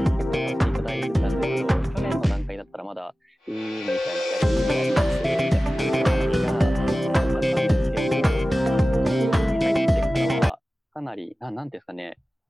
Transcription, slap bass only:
Already playing: C2
0.33 C3
0.61 G1
0.88 C3
1.15 C2
1.43 C3
1.70 D#1
1.97 E1
4.43 C2
4.70 C3
4.97 C2
5.24 C3
5.39 C3
5.52 C2
5.79 C3
5.94 C3
6.06 C3
6.33 B1
6.61 C2
6.88 C3
7.15 C2
7.43 C3
7.57 C3
7.70 C2
7.97 C3
8.12 C3
8.24 C3
8.51 C2
9.06 C3
9.33 C2
9.61 C3
9.75 C3
9.88 C2
10.15 C3
10.30 C3
10.43 C3

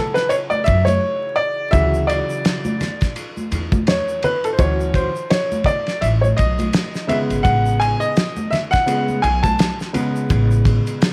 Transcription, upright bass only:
0.68 F#2
1.73 D2
3.51 E2
4.59 D2
6.02 A1
6.39 B1
7.30 G#1
7.45 A1
9.23 B1
10.30 A1

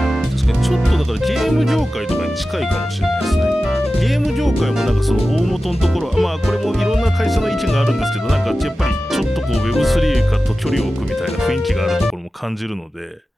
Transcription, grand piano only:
1.48 G3 A#3 C4 D4 E4
2.09 G3 A#3 C4 D4 E4
3.21 G3 A3 C4 D#4 F4
4.45 G3 A#3 C4 D4 E4
5.08 G3 A#3 D4 F4 A4
5.81 G3 C4 D4 E4 C5
6.63 G3 C4 D#4 F4 A4
7.25 G3 C4 D4 E4 A#4
7.87 G3 C4 D4 E4 A#4
8.49 G3 C4 D4 E4 G4
9.10 G3 C4 D4 E4 A#4
9.72 G3 A#3 D4 E4 A#4
10.65 G3 C4 C#4 F4 A4

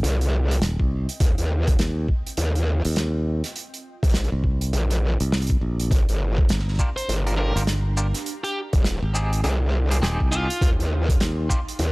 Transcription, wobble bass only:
0.03 C2
1.20 D#2
1.38 D#2
2.38 D#2
4.03 A#1
4.73 A#1
5.91 G1
6.09 G1
7.09 G1
8.73 D#1
9.44 C2
10.62 D#2
10.79 D#2
11.79 D#2

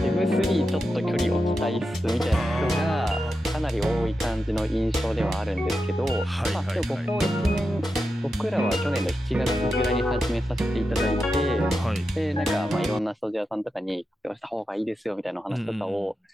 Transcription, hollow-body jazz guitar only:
0.32 G#3 B3 F#4 A#4
1.82 G#3 D4 F4
2.32 D#3 F#3 C#4 F4
3.83 D#3 F#3 C#4 F4
5.20 D#3 F#3 C#4 F4
7.21 D#3 F#3 C#4 F4
8.58 G#3 B3 F#4 A#4
9.35 G#3 B3 F#4 A#4
10.60 G#3 B3 F#4 A#4
11.59 D#3 F#3 C#4 F4
12.72 D#3 F#3 C#4 F4

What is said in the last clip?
Web3 ちょっと距離置きたいっすみたいな人が、あかなり多い感じの印象ではあるんですけどー、はいまあ。でもここ1年、僕らは去年の7月ぐらいに始めさせていただいて、はい。で、なんか、まあ、いろんなスタジオさんとかに活用した方がいいですよ、みたいなお話とかを